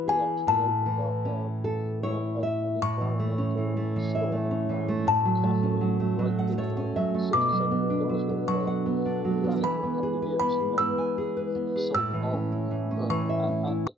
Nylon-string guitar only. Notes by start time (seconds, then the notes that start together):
Already playing: E3 B3
0.08 G#4
0.47 A2
0.86 E3
1.25 C#4
1.64 A4
2.03 E4 C#5
2.43 E5
2.82 A2
3.01 E3
3.19 A3
3.38 C#4
3.58 E3
3.77 A3
3.96 E3
4.15 E5
4.32 A3
4.51 C#4
4.69 E3
4.88 A3
5.07 A2
5.25 F#3
5.44 A3
5.63 C#4
5.81 F#3
6.00 A3
6.19 F#3
6.39 F#5
6.58 A3 C#5
6.77 C#4
6.96 F#3 E5
7.14 A3
7.34 B2
7.52 F#3
7.71 B3
7.90 D4
8.09 F#3
8.29 B3
8.48 F#3
8.67 F#5
8.86 B3
9.06 D4
9.25 F#3
9.44 B3
9.63 E3
9.83 B3
10.03 G#4
10.22 B4
10.41 B3
10.60 G#4
10.80 B3
10.98 G#5
11.18 G#4
11.37 B4
11.55 B3
11.76 G#4
11.94 A2
12.13 E3
12.33 C#4
12.52 E4
12.71 E3
12.91 C#4
13.10 E3
13.29 E5
13.48 C#4
13.67 E4